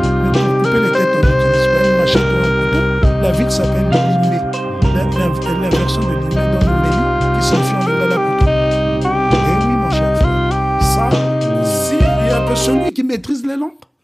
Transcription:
Already playing: G3 C4 D#4 F4 G4
0.03 C2, closed hi-hat
0.32 C3 G4, snare, closed hi-hat
0.64 A#4, closed hi-hat
0.93 C5, closed hi-hat
1.23 C2 C5, kick, snare, closed hi-hat
1.53 closed hi-hat
1.84 closed hi-hat
2.13 C2 A#4, snare, closed hi-hat
2.43 closed hi-hat
2.71 C2, closed hi-hat
3.01 C2 G3 C4 D#4 G4, kick, closed hi-hat
3.33 closed hi-hat
3.63 C2, closed hi-hat
3.91 C3 F5, snare, closed hi-hat
4.23 closed hi-hat
4.53 C5, closed hi-hat
4.82 C2 A#4, kick, snare, closed hi-hat
5.12 closed hi-hat
5.16 C5
5.41 closed hi-hat
5.46 A#4
5.71 C2, snare, closed hi-hat
5.76 C5
6.01 closed hi-hat
6.31 C2, closed hi-hat
6.36 D#4
6.61 C2 G3 C4 D#4 G4, kick, closed hi-hat
6.67 F4
6.91 closed hi-hat
7.20 C2, closed hi-hat
7.49 C3, snare, closed hi-hat
7.57 G4
7.81 closed hi-hat
7.87 A#4
8.10 closed hi-hat
8.17 G4
8.40 C2, kick, closed hi-hat
8.46 D#4
8.71 closed hi-hat
9.01 G4, closed hi-hat
9.30 C2, snare, closed hi-hat
9.61 closed hi-hat
9.90 C2 D#4, closed hi-hat
10.20 C2 C4 D#4 G4, kick, closed hi-hat
10.24 F4
10.51 G4, closed hi-hat
10.81 C2, kick, closed hi-hat
11.11 C3 D#4, snare, closed hi-hat
11.41 closed hi-hat
11.70 closed hi-hat
12.00 C2 F5, kick, closed hi-hat
12.18 D#5
12.30 C5, closed hi-hat
12.47 A#4
12.60 G4, closed hi-hat
12.75 F4

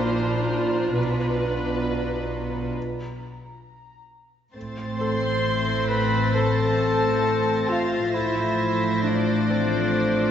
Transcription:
Already playing: A#1 A#2 D4 F4 C5 A#5 B5 F6
0.96 B1 B2 B4
1.06 F#6
4.55 A1 A2 A3 C4 C5 A6
4.99 A4 C5 C6
5.46 A#6
5.89 B4 B5
6.35 A4 A5
7.69 F4 F5
8.13 A1 A2 F3 A3 E4 C5 E5
9.03 D4 D5
9.50 C4 C5

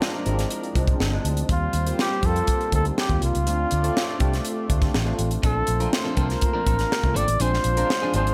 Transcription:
Already playing: F3 G#3 C4 D4 F4 A#4
0.02 snare
0.26 G#1 F3 G#3 C4 E4, closed hi-hat
0.33 F4
0.39 snare, closed hi-hat
0.50 closed hi-hat
0.64 closed hi-hat
0.75 C2 F3 G#3 C4 D4, kick, closed hi-hat
0.87 kick, closed hi-hat
1.00 G1, snare
1.12 F3 G#3 C4 D4
1.25 D2, closed hi-hat
1.37 closed hi-hat
1.49 D#2 G3 A#3 C4 F4 C5, kick, closed hi-hat
1.73 D#2, closed hi-hat
1.86 G3 A#3 C4 F4, closed hi-hat
1.99 G4, snare
2.23 F2 G3 A#3 C4 F4 A4, kick, closed hi-hat
2.36 closed hi-hat
2.47 kick, closed hi-hat
2.61 closed hi-hat
2.72 D2 G3 A#3 C4 D#4 A4, kick, closed hi-hat
2.85 closed hi-hat
2.98 G4, snare
3.09 D#2 G3 A#3 C4 F4, kick, closed hi-hat
3.22 C2 F4, closed hi-hat
3.35 C#2, closed hi-hat
3.46 D2 A3 C4 D4 F4 D5, closed hi-hat
3.71 D2, closed hi-hat
3.83 A3 C4 D4 F4, closed hi-hat
3.97 snare
4.20 C2 A3 C4 D4 G4, kick, closed hi-hat
4.33 snare, closed hi-hat
4.45 closed hi-hat
4.69 D2 A3 C4 D4 F4, kick, closed hi-hat
4.82 kick, snare, closed hi-hat
4.94 A1, snare
5.05 A3 C4 D4 F4
5.19 A1, closed hi-hat
5.31 closed hi-hat
5.43 A#1 F3 A3 A#3 C4 D4 F4 A4 C5, kick, closed hi-hat
5.56 muted clean electric guitar stroke
5.67 A#1, muted clean electric guitar stroke, closed hi-hat
5.79 F3 A3 C4 D4 F4 A#4, closed hi-hat
5.93 snare
6.04 F3 C4 D4 A4
6.16 C2 F3 A#3 C4 D4 F4 A4 A#4, kick, closed hi-hat
6.29 muted clean electric guitar stroke, snare, closed hi-hat
6.41 muted clean electric guitar stroke, kick, closed hi-hat
6.53 F3 C4 D4 A#4
6.66 A1 F3 A#3 C4 D4 F4 A4, kick, closed hi-hat
6.78 muted clean electric guitar stroke, snare, closed hi-hat
6.92 snare
7.03 C2 A3 C4 D4 F4, muted clean electric guitar stroke, kick, closed hi-hat
7.14 G#1 F3 C4 D4 A4 D5, closed hi-hat
7.28 A1, muted clean electric guitar stroke, closed hi-hat
7.39 A#1 F3 G#3 C4 D4 F4 G#4 C5 F5, closed hi-hat
7.52 muted clean electric guitar stroke, snare
7.64 A#1, muted clean electric guitar stroke, closed hi-hat
7.77 F3 G#3 C4 D4 F4 A#4, closed hi-hat
7.89 muted clean electric guitar stroke, snare
8.02 F3 C4 D4 G#4
8.14 G#1 F3 G#3 C4 D4 G#4 C5, closed hi-hat
8.27 muted clean electric guitar stroke, closed hi-hat

